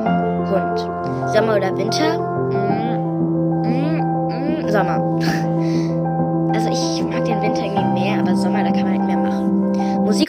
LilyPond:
<<
  \new Staff \with { instrumentName = "Upright piano" } { \time 4/4 \key a \minor \tempo 4 = 94 << { f''8 r2. r8 | g''8 r2. r8 | r1 | g''8 r2. r8 | } \\ { r16 a'16 f'16 f''16 a'16 f'16 c16 f''16 a'16 f'16 c16 f''16 a'16 f'16 c16 f''16 | r16 c''16 e'16 e,16 c''16 g''16 c''16 e'16 g''16 c''16 e'16 e,16 c''16 g''16 c''16 e'16 | g''16 c''16 e'16 e,16 c''16 g''16 c''16 e'16 g''16 c''16 e'16 e,16 c''16 g''16 c''16 e'16 | r16 c''16 e'16 g,16 c''16 g''16 c''16 e'16 g''16 c''16 e'16 g,16 c''16 g''16 c''16 e'16 | } >> }
  \new Staff \with { instrumentName = "Upright piano" } { \clef bass \time 4/4 \key a \minor f,2 c4 r4 | a,,4. e,4 r4 e,8 | a,,4. e,4 r4 e,8 | c,4. g,4 r4 g,8 | }
>>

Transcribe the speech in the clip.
Hund. Sommer oder Winter? Mm, mm, mm, Sommer. Also ich mag den Winter irgendwie mehr, aber Sommer, da kann man halt mehr machen. Musik